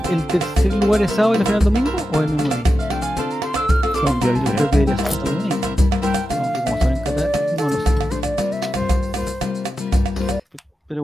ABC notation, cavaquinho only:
X:1
M:4/4
L:1/16
Q:1/4=115
K:Cmix
V:1 name="Cavaquinho"
[DAcf]2 [DAcf] [DAcf] z [Acf] [DAcf] [Acf] [EBce]2 [EBce] [EBce] z [Bce] [EBce] [Bce] | [DAdf]2 [DAdf] [DAdf] z [Adf] [DAdf] [Adf] [DAcf]2 [DAcf] [DAcf] z [Acf] [DAcf] [Acf] | [EBce]2 [EBce] [EBce] z [Bce] [EBce] [Bce] [EBce]2 [EBce] [EBce] z [Bce] [EBce] [Bce] | [K:Dm] z16 |
z16 |]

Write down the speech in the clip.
¿El tercer lugar es sábado y la final domingo o el mismo día? Son días Yo creo diferentes. que debería ser sábado y domingo. Aunque como son en Qatar, no lo sé. Pero